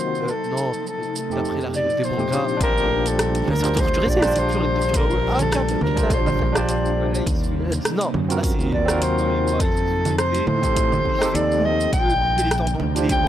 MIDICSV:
0, 0, Header, 1, 6, 480
1, 0, Start_track
1, 0, Key_signature, -2, "major"
1, 0, Tempo, 582524
1, 229, Time_signature, 4, 2, 24, 8
1, 10936, End_track
2, 0, Start_track
2, 0, Title_t, "Soprano saxophone"
2, 0, Program_c, 0, 64
2, 0, Note_on_c, 0, 72, 80
2, 249, Note_on_c, 0, 69, 93
2, 261, Note_off_c, 0, 72, 0
2, 719, Note_off_c, 0, 69, 0
2, 729, Note_on_c, 0, 69, 76
2, 943, Note_off_c, 0, 69, 0
2, 966, Note_on_c, 0, 69, 72
2, 1318, Note_off_c, 0, 69, 0
2, 1450, Note_on_c, 0, 74, 100
2, 1685, Note_on_c, 0, 72, 88
2, 1698, Note_off_c, 0, 74, 0
2, 2157, Note_off_c, 0, 72, 0
2, 2169, Note_on_c, 0, 70, 116
2, 2539, Note_on_c, 0, 69, 99
2, 2551, Note_off_c, 0, 70, 0
2, 2878, Note_off_c, 0, 69, 0
2, 2892, Note_on_c, 0, 70, 94
2, 3133, Note_on_c, 0, 72, 101
2, 3145, Note_off_c, 0, 70, 0
2, 3368, Note_on_c, 0, 74, 99
2, 3380, Note_off_c, 0, 72, 0
2, 3613, Note_on_c, 0, 72, 102
2, 3626, Note_off_c, 0, 74, 0
2, 4092, Note_on_c, 0, 70, 103
2, 4105, Note_off_c, 0, 72, 0
2, 4451, Note_off_c, 0, 70, 0
2, 4458, Note_on_c, 0, 69, 93
2, 4774, Note_off_c, 0, 69, 0
2, 4806, Note_on_c, 0, 70, 88
2, 5021, Note_off_c, 0, 70, 0
2, 5051, Note_on_c, 0, 72, 101
2, 5415, Note_on_c, 0, 74, 90
2, 5427, Note_off_c, 0, 72, 0
2, 5514, Note_off_c, 0, 74, 0
2, 5519, Note_on_c, 0, 74, 85
2, 5859, Note_off_c, 0, 74, 0
2, 7200, Note_on_c, 0, 74, 93
2, 7438, Note_on_c, 0, 72, 88
2, 7451, Note_off_c, 0, 74, 0
2, 7919, Note_on_c, 0, 69, 104
2, 7932, Note_off_c, 0, 72, 0
2, 8386, Note_off_c, 0, 69, 0
2, 8390, Note_on_c, 0, 72, 96
2, 8613, Note_off_c, 0, 72, 0
2, 8634, Note_on_c, 0, 72, 105
2, 9353, Note_on_c, 0, 74, 99
2, 9365, Note_off_c, 0, 72, 0
2, 9598, Note_on_c, 0, 75, 108
2, 9610, Note_off_c, 0, 74, 0
2, 9830, Note_off_c, 0, 75, 0
2, 9835, Note_on_c, 0, 79, 114
2, 10538, Note_off_c, 0, 79, 0
2, 10807, Note_on_c, 0, 79, 111
2, 10936, Note_off_c, 0, 79, 0
2, 10936, End_track
3, 0, Start_track
3, 0, Title_t, "Tine electric piano"
3, 0, Program_c, 1, 4
3, 0, Note_on_c, 1, 51, 85
3, 0, Note_on_c, 1, 58, 76
3, 0, Note_on_c, 1, 60, 75
3, 0, Note_on_c, 1, 65, 77
3, 0, Note_on_c, 1, 66, 90
3, 202, Note_off_c, 1, 51, 0
3, 208, Note_off_c, 1, 58, 0
3, 214, Note_off_c, 1, 60, 0
3, 222, Note_off_c, 1, 65, 0
3, 229, Note_off_c, 1, 66, 0
3, 1066, Note_on_c, 1, 41, 70
3, 1076, Note_on_c, 1, 57, 61
3, 1082, Note_on_c, 1, 60, 68
3, 1088, Note_on_c, 1, 63, 69
3, 1094, Note_on_c, 1, 67, 80
3, 1522, Note_off_c, 1, 41, 0
3, 1526, Note_off_c, 1, 57, 0
3, 1529, Note_off_c, 1, 60, 0
3, 1532, Note_off_c, 1, 63, 0
3, 1535, Note_off_c, 1, 67, 0
3, 1785, Note_on_c, 1, 41, 74
3, 1789, Note_on_c, 1, 57, 67
3, 1797, Note_on_c, 1, 60, 69
3, 1803, Note_on_c, 1, 63, 63
3, 1812, Note_on_c, 1, 67, 77
3, 1875, Note_off_c, 1, 41, 0
3, 1877, Note_off_c, 1, 57, 0
3, 1881, Note_off_c, 1, 60, 0
3, 1885, Note_off_c, 1, 63, 0
3, 1889, Note_off_c, 1, 67, 0
3, 1894, Note_on_c, 1, 46, 69
3, 1901, Note_on_c, 1, 60, 63
3, 1908, Note_on_c, 1, 62, 61
3, 1916, Note_on_c, 1, 65, 61
3, 1920, Note_on_c, 1, 67, 75
3, 2108, Note_off_c, 1, 62, 0
3, 2118, Note_on_c, 1, 62, 98
3, 2124, Note_off_c, 1, 65, 0
3, 2134, Note_on_c, 1, 65, 86
3, 2144, Note_off_c, 1, 67, 0
3, 2153, Note_on_c, 1, 67, 96
3, 2172, Note_on_c, 1, 72, 113
3, 2381, Note_off_c, 1, 46, 0
3, 2385, Note_off_c, 1, 60, 0
3, 2853, Note_off_c, 1, 62, 0
3, 2862, Note_off_c, 1, 65, 0
3, 2871, Note_off_c, 1, 67, 0
3, 2880, Note_off_c, 1, 72, 0
3, 2984, Note_on_c, 1, 62, 76
3, 2991, Note_on_c, 1, 65, 72
3, 3001, Note_on_c, 1, 67, 73
3, 3010, Note_on_c, 1, 72, 91
3, 3441, Note_off_c, 1, 62, 0
3, 3444, Note_off_c, 1, 65, 0
3, 3449, Note_off_c, 1, 67, 0
3, 3450, Note_on_c, 1, 62, 98
3, 3453, Note_off_c, 1, 72, 0
3, 3466, Note_on_c, 1, 65, 84
3, 3485, Note_on_c, 1, 67, 88
3, 3504, Note_on_c, 1, 72, 106
3, 4873, Note_off_c, 1, 62, 0
3, 4882, Note_off_c, 1, 65, 0
3, 4891, Note_off_c, 1, 67, 0
3, 4900, Note_off_c, 1, 72, 0
3, 4908, Note_on_c, 1, 62, 85
3, 4915, Note_on_c, 1, 65, 71
3, 4926, Note_on_c, 1, 67, 70
3, 4933, Note_on_c, 1, 72, 90
3, 5362, Note_off_c, 1, 62, 0
3, 5366, Note_off_c, 1, 65, 0
3, 5371, Note_off_c, 1, 67, 0
3, 5375, Note_off_c, 1, 72, 0
3, 5377, Note_on_c, 1, 62, 96
3, 5394, Note_on_c, 1, 65, 82
3, 5412, Note_on_c, 1, 67, 84
3, 5430, Note_on_c, 1, 72, 109
3, 5964, Note_off_c, 1, 62, 0
3, 5973, Note_off_c, 1, 65, 0
3, 5982, Note_off_c, 1, 67, 0
3, 5991, Note_off_c, 1, 72, 0
3, 6826, Note_on_c, 1, 60, 81
3, 6833, Note_on_c, 1, 65, 76
3, 6842, Note_on_c, 1, 66, 73
3, 6853, Note_on_c, 1, 70, 92
3, 7281, Note_off_c, 1, 60, 0
3, 7285, Note_off_c, 1, 65, 0
3, 7289, Note_off_c, 1, 66, 0
3, 7293, Note_on_c, 1, 60, 90
3, 7295, Note_off_c, 1, 70, 0
3, 7310, Note_on_c, 1, 65, 85
3, 7327, Note_on_c, 1, 66, 84
3, 7346, Note_on_c, 1, 70, 108
3, 7883, Note_off_c, 1, 60, 0
3, 7891, Note_off_c, 1, 65, 0
3, 7900, Note_off_c, 1, 66, 0
3, 7909, Note_off_c, 1, 70, 0
3, 8748, Note_on_c, 1, 60, 80
3, 8758, Note_on_c, 1, 63, 76
3, 8766, Note_on_c, 1, 67, 75
3, 8776, Note_on_c, 1, 69, 91
3, 9202, Note_off_c, 1, 60, 0
3, 9207, Note_off_c, 1, 63, 0
3, 9211, Note_off_c, 1, 67, 0
3, 9216, Note_on_c, 1, 60, 96
3, 9217, Note_off_c, 1, 69, 0
3, 9233, Note_on_c, 1, 63, 87
3, 9253, Note_on_c, 1, 67, 91
3, 9269, Note_on_c, 1, 69, 99
3, 9804, Note_off_c, 1, 60, 0
3, 9813, Note_off_c, 1, 63, 0
3, 9823, Note_off_c, 1, 67, 0
3, 9831, Note_off_c, 1, 69, 0
3, 10670, Note_on_c, 1, 62, 80
3, 10679, Note_on_c, 1, 65, 74
3, 10686, Note_on_c, 1, 67, 77
3, 10697, Note_on_c, 1, 72, 83
3, 10936, Note_off_c, 1, 62, 0
3, 10936, Note_off_c, 1, 65, 0
3, 10936, Note_off_c, 1, 67, 0
3, 10936, Note_off_c, 1, 72, 0
3, 10936, End_track
4, 0, Start_track
4, 0, Title_t, "Ambient pad"
4, 0, Program_c, 2, 92
4, 0, Note_on_c, 2, 48, 77
4, 0, Note_on_c, 2, 54, 74
4, 0, Note_on_c, 2, 58, 72
4, 0, Note_on_c, 2, 63, 87
4, 197, Note_off_c, 2, 58, 0
4, 200, Note_off_c, 2, 48, 0
4, 213, Note_off_c, 2, 54, 0
4, 225, Note_on_c, 2, 48, 83
4, 225, Note_on_c, 2, 53, 69
4, 228, Note_on_c, 2, 57, 76
4, 2118, Note_off_c, 2, 63, 0
4, 2128, Note_off_c, 2, 48, 0
4, 2128, Note_off_c, 2, 53, 0
4, 2129, Note_off_c, 2, 57, 0
4, 2145, Note_on_c, 2, 48, 92
4, 2147, Note_on_c, 2, 55, 80
4, 2150, Note_on_c, 2, 62, 94
4, 2151, Note_on_c, 2, 58, 74
4, 5955, Note_off_c, 2, 55, 0
4, 5956, Note_off_c, 2, 62, 0
4, 5989, Note_on_c, 2, 63, 91
4, 5996, Note_on_c, 2, 54, 78
4, 7877, Note_off_c, 2, 58, 0
4, 7893, Note_off_c, 2, 54, 0
4, 7918, Note_on_c, 2, 57, 82
4, 7920, Note_on_c, 2, 53, 80
4, 9794, Note_off_c, 2, 48, 0
4, 9796, Note_off_c, 2, 63, 0
4, 9814, Note_off_c, 2, 57, 0
4, 9815, Note_off_c, 2, 53, 0
4, 9833, Note_on_c, 2, 55, 77
4, 9834, Note_on_c, 2, 48, 89
4, 9834, Note_on_c, 2, 62, 97
4, 9835, Note_on_c, 2, 58, 80
4, 10936, Note_off_c, 2, 48, 0
4, 10936, Note_off_c, 2, 55, 0
4, 10936, Note_off_c, 2, 58, 0
4, 10936, Note_off_c, 2, 62, 0
4, 10936, End_track
5, 0, Start_track
5, 0, Title_t, "Fingered electric bass"
5, 0, Program_c, 3, 33
5, 2148, Note_on_c, 3, 34, 104
5, 2809, Note_off_c, 3, 34, 0
5, 2867, Note_on_c, 3, 38, 77
5, 3289, Note_off_c, 3, 38, 0
5, 3347, Note_on_c, 3, 34, 77
5, 4729, Note_off_c, 3, 34, 0
5, 4788, Note_on_c, 3, 38, 81
5, 4955, Note_off_c, 3, 38, 0
5, 5027, Note_on_c, 3, 34, 80
5, 5929, Note_off_c, 3, 34, 0
5, 5985, Note_on_c, 3, 39, 91
5, 6408, Note_off_c, 3, 39, 0
5, 6708, Note_on_c, 3, 42, 78
5, 7008, Note_off_c, 3, 42, 0
5, 7076, Note_on_c, 3, 39, 93
5, 7909, Note_off_c, 3, 39, 0
5, 7909, Note_on_c, 3, 41, 109
5, 8570, Note_off_c, 3, 41, 0
5, 8627, Note_on_c, 3, 45, 81
5, 9049, Note_off_c, 3, 45, 0
5, 9347, Note_on_c, 3, 39, 86
5, 9769, Note_off_c, 3, 39, 0
5, 9828, Note_on_c, 3, 34, 104
5, 10489, Note_off_c, 3, 34, 0
5, 10551, Note_on_c, 3, 38, 80
5, 10936, Note_off_c, 3, 38, 0
5, 10936, End_track
6, 0, Start_track
6, 0, Title_t, "Drums"
6, 123, Note_on_c, 9, 82, 25
6, 206, Note_off_c, 9, 82, 0
6, 231, Note_on_c, 9, 82, 38
6, 314, Note_off_c, 9, 82, 0
6, 363, Note_on_c, 9, 82, 20
6, 445, Note_off_c, 9, 82, 0
6, 471, Note_on_c, 9, 82, 67
6, 553, Note_off_c, 9, 82, 0
6, 605, Note_on_c, 9, 82, 30
6, 687, Note_off_c, 9, 82, 0
6, 715, Note_on_c, 9, 82, 37
6, 797, Note_off_c, 9, 82, 0
6, 847, Note_on_c, 9, 82, 20
6, 930, Note_off_c, 9, 82, 0
6, 953, Note_on_c, 9, 82, 66
6, 1035, Note_off_c, 9, 82, 0
6, 1082, Note_on_c, 9, 82, 28
6, 1165, Note_off_c, 9, 82, 0
6, 1194, Note_on_c, 9, 82, 37
6, 1277, Note_off_c, 9, 82, 0
6, 1324, Note_on_c, 9, 82, 20
6, 1406, Note_off_c, 9, 82, 0
6, 1433, Note_on_c, 9, 82, 65
6, 1515, Note_off_c, 9, 82, 0
6, 1565, Note_on_c, 9, 82, 29
6, 1647, Note_off_c, 9, 82, 0
6, 1677, Note_on_c, 9, 82, 38
6, 1759, Note_off_c, 9, 82, 0
6, 1806, Note_on_c, 9, 82, 19
6, 1888, Note_off_c, 9, 82, 0
6, 1916, Note_on_c, 9, 82, 67
6, 1998, Note_off_c, 9, 82, 0
6, 2048, Note_on_c, 9, 82, 28
6, 2130, Note_off_c, 9, 82, 0
6, 2147, Note_on_c, 9, 36, 121
6, 2148, Note_on_c, 9, 42, 71
6, 2155, Note_on_c, 9, 82, 59
6, 2229, Note_off_c, 9, 36, 0
6, 2231, Note_off_c, 9, 42, 0
6, 2238, Note_off_c, 9, 82, 0
6, 2288, Note_on_c, 9, 82, 35
6, 2370, Note_off_c, 9, 82, 0
6, 2519, Note_on_c, 9, 42, 35
6, 2526, Note_on_c, 9, 82, 69
6, 2602, Note_off_c, 9, 42, 0
6, 2608, Note_off_c, 9, 82, 0
6, 2629, Note_on_c, 9, 37, 83
6, 2629, Note_on_c, 9, 42, 72
6, 2636, Note_on_c, 9, 82, 58
6, 2711, Note_off_c, 9, 37, 0
6, 2711, Note_off_c, 9, 42, 0
6, 2718, Note_off_c, 9, 82, 0
6, 2759, Note_on_c, 9, 42, 46
6, 2766, Note_on_c, 9, 82, 34
6, 2842, Note_off_c, 9, 42, 0
6, 2849, Note_off_c, 9, 82, 0
6, 2865, Note_on_c, 9, 64, 84
6, 2948, Note_off_c, 9, 64, 0
6, 2998, Note_on_c, 9, 42, 44
6, 3004, Note_on_c, 9, 82, 64
6, 3080, Note_off_c, 9, 42, 0
6, 3087, Note_off_c, 9, 82, 0
6, 3106, Note_on_c, 9, 42, 72
6, 3107, Note_on_c, 9, 36, 120
6, 3113, Note_on_c, 9, 82, 52
6, 3188, Note_off_c, 9, 42, 0
6, 3189, Note_off_c, 9, 36, 0
6, 3195, Note_off_c, 9, 82, 0
6, 3245, Note_on_c, 9, 82, 33
6, 3327, Note_off_c, 9, 82, 0
6, 3347, Note_on_c, 9, 36, 64
6, 3430, Note_off_c, 9, 36, 0
6, 3480, Note_on_c, 9, 37, 80
6, 3480, Note_on_c, 9, 42, 35
6, 3487, Note_on_c, 9, 82, 71
6, 3563, Note_off_c, 9, 37, 0
6, 3563, Note_off_c, 9, 42, 0
6, 3570, Note_off_c, 9, 82, 0
6, 3589, Note_on_c, 9, 42, 72
6, 3596, Note_on_c, 9, 82, 55
6, 3672, Note_off_c, 9, 42, 0
6, 3679, Note_off_c, 9, 82, 0
6, 3727, Note_on_c, 9, 82, 34
6, 3810, Note_off_c, 9, 82, 0
6, 3967, Note_on_c, 9, 82, 64
6, 4049, Note_off_c, 9, 82, 0
6, 4068, Note_on_c, 9, 36, 127
6, 4071, Note_on_c, 9, 42, 72
6, 4078, Note_on_c, 9, 82, 61
6, 4150, Note_off_c, 9, 36, 0
6, 4153, Note_off_c, 9, 42, 0
6, 4160, Note_off_c, 9, 82, 0
6, 4206, Note_on_c, 9, 82, 36
6, 4289, Note_off_c, 9, 82, 0
6, 4442, Note_on_c, 9, 42, 32
6, 4442, Note_on_c, 9, 64, 62
6, 4449, Note_on_c, 9, 82, 75
6, 4525, Note_off_c, 9, 42, 0
6, 4525, Note_off_c, 9, 64, 0
6, 4531, Note_off_c, 9, 82, 0
6, 4552, Note_on_c, 9, 37, 80
6, 4552, Note_on_c, 9, 42, 67
6, 4559, Note_on_c, 9, 82, 58
6, 4634, Note_off_c, 9, 37, 0
6, 4634, Note_off_c, 9, 42, 0
6, 4641, Note_off_c, 9, 82, 0
6, 4685, Note_on_c, 9, 42, 45
6, 4691, Note_on_c, 9, 82, 35
6, 4767, Note_off_c, 9, 42, 0
6, 4774, Note_off_c, 9, 82, 0
6, 4790, Note_on_c, 9, 64, 77
6, 4872, Note_off_c, 9, 64, 0
6, 4918, Note_on_c, 9, 36, 100
6, 4921, Note_on_c, 9, 42, 44
6, 4928, Note_on_c, 9, 82, 64
6, 5000, Note_off_c, 9, 36, 0
6, 5004, Note_off_c, 9, 42, 0
6, 5010, Note_off_c, 9, 82, 0
6, 5027, Note_on_c, 9, 36, 127
6, 5030, Note_on_c, 9, 42, 65
6, 5037, Note_on_c, 9, 82, 55
6, 5109, Note_off_c, 9, 36, 0
6, 5112, Note_off_c, 9, 42, 0
6, 5119, Note_off_c, 9, 82, 0
6, 5162, Note_on_c, 9, 64, 76
6, 5169, Note_on_c, 9, 82, 37
6, 5244, Note_off_c, 9, 64, 0
6, 5251, Note_off_c, 9, 82, 0
6, 5266, Note_on_c, 9, 36, 64
6, 5349, Note_off_c, 9, 36, 0
6, 5401, Note_on_c, 9, 37, 84
6, 5401, Note_on_c, 9, 42, 30
6, 5408, Note_on_c, 9, 82, 71
6, 5483, Note_off_c, 9, 37, 0
6, 5483, Note_off_c, 9, 42, 0
6, 5490, Note_off_c, 9, 82, 0
6, 5509, Note_on_c, 9, 42, 68
6, 5516, Note_on_c, 9, 82, 56
6, 5592, Note_off_c, 9, 42, 0
6, 5598, Note_off_c, 9, 82, 0
6, 5648, Note_on_c, 9, 82, 34
6, 5730, Note_off_c, 9, 82, 0
6, 5889, Note_on_c, 9, 82, 67
6, 5971, Note_off_c, 9, 82, 0
6, 5986, Note_on_c, 9, 36, 127
6, 5990, Note_on_c, 9, 42, 65
6, 5997, Note_on_c, 9, 82, 60
6, 6069, Note_off_c, 9, 36, 0
6, 6072, Note_off_c, 9, 42, 0
6, 6079, Note_off_c, 9, 82, 0
6, 6127, Note_on_c, 9, 82, 39
6, 6210, Note_off_c, 9, 82, 0
6, 6361, Note_on_c, 9, 42, 32
6, 6368, Note_on_c, 9, 82, 77
6, 6443, Note_off_c, 9, 42, 0
6, 6450, Note_off_c, 9, 82, 0
6, 6470, Note_on_c, 9, 37, 82
6, 6470, Note_on_c, 9, 42, 68
6, 6477, Note_on_c, 9, 82, 59
6, 6553, Note_off_c, 9, 37, 0
6, 6553, Note_off_c, 9, 42, 0
6, 6560, Note_off_c, 9, 82, 0
6, 6600, Note_on_c, 9, 42, 45
6, 6607, Note_on_c, 9, 82, 37
6, 6683, Note_off_c, 9, 42, 0
6, 6690, Note_off_c, 9, 82, 0
6, 6708, Note_on_c, 9, 64, 78
6, 6791, Note_off_c, 9, 64, 0
6, 6840, Note_on_c, 9, 42, 43
6, 6847, Note_on_c, 9, 82, 70
6, 6923, Note_off_c, 9, 42, 0
6, 6929, Note_off_c, 9, 82, 0
6, 6947, Note_on_c, 9, 36, 121
6, 6952, Note_on_c, 9, 42, 66
6, 6959, Note_on_c, 9, 82, 57
6, 7030, Note_off_c, 9, 36, 0
6, 7034, Note_off_c, 9, 42, 0
6, 7041, Note_off_c, 9, 82, 0
6, 7088, Note_on_c, 9, 82, 36
6, 7171, Note_off_c, 9, 82, 0
6, 7188, Note_on_c, 9, 36, 69
6, 7270, Note_off_c, 9, 36, 0
6, 7319, Note_on_c, 9, 37, 82
6, 7319, Note_on_c, 9, 42, 29
6, 7326, Note_on_c, 9, 82, 75
6, 7402, Note_off_c, 9, 37, 0
6, 7402, Note_off_c, 9, 42, 0
6, 7409, Note_off_c, 9, 82, 0
6, 7430, Note_on_c, 9, 42, 68
6, 7437, Note_on_c, 9, 82, 60
6, 7512, Note_off_c, 9, 42, 0
6, 7519, Note_off_c, 9, 82, 0
6, 7567, Note_on_c, 9, 82, 37
6, 7650, Note_off_c, 9, 82, 0
6, 7807, Note_on_c, 9, 82, 67
6, 7889, Note_off_c, 9, 82, 0
6, 7908, Note_on_c, 9, 36, 127
6, 7912, Note_on_c, 9, 42, 68
6, 7918, Note_on_c, 9, 82, 60
6, 7991, Note_off_c, 9, 36, 0
6, 7994, Note_off_c, 9, 42, 0
6, 8001, Note_off_c, 9, 82, 0
6, 8049, Note_on_c, 9, 82, 37
6, 8131, Note_off_c, 9, 82, 0
6, 8283, Note_on_c, 9, 42, 33
6, 8283, Note_on_c, 9, 64, 62
6, 8290, Note_on_c, 9, 82, 70
6, 8366, Note_off_c, 9, 42, 0
6, 8366, Note_off_c, 9, 64, 0
6, 8373, Note_off_c, 9, 82, 0
6, 8392, Note_on_c, 9, 37, 80
6, 8392, Note_on_c, 9, 42, 61
6, 8399, Note_on_c, 9, 82, 62
6, 8475, Note_off_c, 9, 37, 0
6, 8475, Note_off_c, 9, 42, 0
6, 8481, Note_off_c, 9, 82, 0
6, 8524, Note_on_c, 9, 42, 43
6, 8531, Note_on_c, 9, 82, 37
6, 8607, Note_off_c, 9, 42, 0
6, 8613, Note_off_c, 9, 82, 0
6, 8629, Note_on_c, 9, 64, 76
6, 8711, Note_off_c, 9, 64, 0
6, 8759, Note_on_c, 9, 36, 104
6, 8762, Note_on_c, 9, 42, 44
6, 8769, Note_on_c, 9, 82, 67
6, 8841, Note_off_c, 9, 36, 0
6, 8845, Note_off_c, 9, 42, 0
6, 8852, Note_off_c, 9, 82, 0
6, 8868, Note_on_c, 9, 36, 122
6, 8870, Note_on_c, 9, 42, 64
6, 8877, Note_on_c, 9, 82, 60
6, 8951, Note_off_c, 9, 36, 0
6, 8953, Note_off_c, 9, 42, 0
6, 8960, Note_off_c, 9, 82, 0
6, 9000, Note_on_c, 9, 64, 80
6, 9007, Note_on_c, 9, 82, 35
6, 9083, Note_off_c, 9, 64, 0
6, 9090, Note_off_c, 9, 82, 0
6, 9108, Note_on_c, 9, 36, 65
6, 9191, Note_off_c, 9, 36, 0
6, 9242, Note_on_c, 9, 37, 79
6, 9242, Note_on_c, 9, 42, 30
6, 9249, Note_on_c, 9, 82, 72
6, 9324, Note_off_c, 9, 37, 0
6, 9324, Note_off_c, 9, 42, 0
6, 9331, Note_off_c, 9, 82, 0
6, 9353, Note_on_c, 9, 42, 64
6, 9360, Note_on_c, 9, 82, 58
6, 9435, Note_off_c, 9, 42, 0
6, 9442, Note_off_c, 9, 82, 0
6, 9489, Note_on_c, 9, 82, 35
6, 9571, Note_off_c, 9, 82, 0
6, 9728, Note_on_c, 9, 82, 64
6, 9810, Note_off_c, 9, 82, 0
6, 9827, Note_on_c, 9, 36, 126
6, 9830, Note_on_c, 9, 42, 67
6, 9836, Note_on_c, 9, 82, 55
6, 9910, Note_off_c, 9, 36, 0
6, 9912, Note_off_c, 9, 42, 0
6, 9919, Note_off_c, 9, 82, 0
6, 9968, Note_on_c, 9, 82, 34
6, 10050, Note_off_c, 9, 82, 0
6, 10200, Note_on_c, 9, 42, 29
6, 10207, Note_on_c, 9, 82, 70
6, 10282, Note_off_c, 9, 42, 0
6, 10289, Note_off_c, 9, 82, 0
6, 10310, Note_on_c, 9, 37, 77
6, 10310, Note_on_c, 9, 42, 62
6, 10316, Note_on_c, 9, 82, 55
6, 10392, Note_off_c, 9, 37, 0
6, 10392, Note_off_c, 9, 42, 0
6, 10399, Note_off_c, 9, 82, 0
6, 10440, Note_on_c, 9, 42, 47
6, 10447, Note_on_c, 9, 82, 34
6, 10522, Note_off_c, 9, 42, 0
6, 10529, Note_off_c, 9, 82, 0
6, 10545, Note_on_c, 9, 64, 82
6, 10627, Note_off_c, 9, 64, 0
6, 10679, Note_on_c, 9, 42, 41
6, 10686, Note_on_c, 9, 82, 65
6, 10761, Note_off_c, 9, 42, 0
6, 10768, Note_off_c, 9, 82, 0
6, 10788, Note_on_c, 9, 36, 109
6, 10789, Note_on_c, 9, 42, 65
6, 10796, Note_on_c, 9, 82, 56
6, 10870, Note_off_c, 9, 36, 0
6, 10872, Note_off_c, 9, 42, 0
6, 10879, Note_off_c, 9, 82, 0
6, 10936, End_track
0, 0, End_of_file